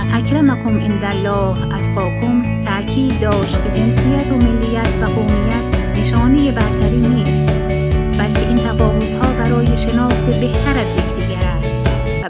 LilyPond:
<<
  \new Staff \with { instrumentName = "Clean electric guitar" } { \time 4/4 \key a \major \tempo 4 = 137 <a, e a cis' a'>8 cis'8 a8 cis'8 e8 a'8 cis'8 a'8 | a,8 cis'8 a8 cis'8 e8 a'8 cis'8 a'8 | b,8 e'16 fis'16 d'8 fis'8 b8 cis''8 fis'8 cis''8 | b,8 fis'8 d'8 e'16 fis'16 b8 cis''8 fis'8 d8 |
d8 fis'8 d'8 fis'8 a8 d''8 fis'8 d''8 | d8 fis'8 d'8 fis'8 a8 d''8 fis'8 d''8 | <a cis''>8 g'16 a'16 cis''8 g'16 a'16 cis''8 a'8 b'16 cis''16 a'8 | }
  \new Staff \with { instrumentName = "Steel-string acoustic guitar" } { \time 4/4 \key a \major r1 | r1 | <b, fis b d' fis' cis''>8 <b d' fis' cis''>8 <b, fis b d' fis' cis''>8 <b d' fis' cis''>8 <b d' fis' cis''>4 <b, fis b d' fis' cis''>8 <b d' fis' cis''>8 | <b, fis b d' fis' cis''>8 <b d' fis' cis''>8 <b, fis b d' fis' cis''>8 <b d' fis' cis''>8 <b d' fis' cis''>4 <b, fis b d' fis' cis''>8 <a d' fis' d''>8 |
<d fis a d' fis' d''>8 <a d' fis' d''>8 <d fis a d' fis' d''>8 <a d' fis' d''>8 <a d' fis' d''>4 <d fis a d' fis' d''>8 <a d' fis' d''>8 | <d fis a d' fis' d''>8 <a d' d''>8 <d fis a d' fis' d''>8 <a d' fis'>8 <a d' fis' d''>4 <d fis a d' fis' d''>8 <a d' fis' d''>8 | <a cis' e' a' cis''>4 <cis' e' a' cis''>8 <e' a' cis''>4 <e' a' cis''>8 <cis' e' a' cis''>4 | }
  \new Staff \with { instrumentName = "Picked electric bass" } { \clef bass \time 4/4 \key a \major a,,8 a,,8. r16 a,,8. r16 a,,8 b,,8 g,,8 | a,,8 a,,8. r16 a,,8. r16 a,,8 e,,8 a,,8 | b,,8 b,,8. r16 b,,8. r16 b,,8 cis,8 a,,8 | b,,8 b,,8. r16 b,,8. r16 b,,8 fis,,8 d,8~ |
d,8 d,8. r16 d,8. r16 d,8 d,8 cis,8 | d,8 d,8. r16 d,8. r16 d,8 d,8 g,,8 | a,,4~ a,,16 r16 a,,8 cis,8 b,,4 g,,8 | }
  \new DrumStaff \with { instrumentName = "Drums" } \drummode { \time 4/4 r4 r4 r4 r4 | r4 r4 r4 sn8 sn16 sn16 | <hh bd>8 hho8 <hh bd sn>8 hho8 <hh bd>8 hho8 <hh bd sn>8 hho8 | <hh bd>8 hho8 <hh bd sn>8 hho8 <hh bd>8 hho8 <hh bd sn>8 <hho bd>8 |
hh8 hho8 <hh bd sn>8 hho8 <hh bd>8 hho8 <hh bd sn>8 hho8 | <hh bd>8 hho8 <hh bd sn>8 hho8 <hh bd>8 hho8 <hh bd sn>8 hho8 | <cymc hh bd>8 hho8 <hh bd sn>8 hho8 <hh bd>8 hho8 <hh bd sn>8 hho8 | }
>>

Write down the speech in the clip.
اکرمکم عند الله اتقاکم تأکید داشت که جنسیت و ملیت و قومیت نشانه برتری نیست بلکه این تفاوتها برای شناخت بهتر از یکدیگر است و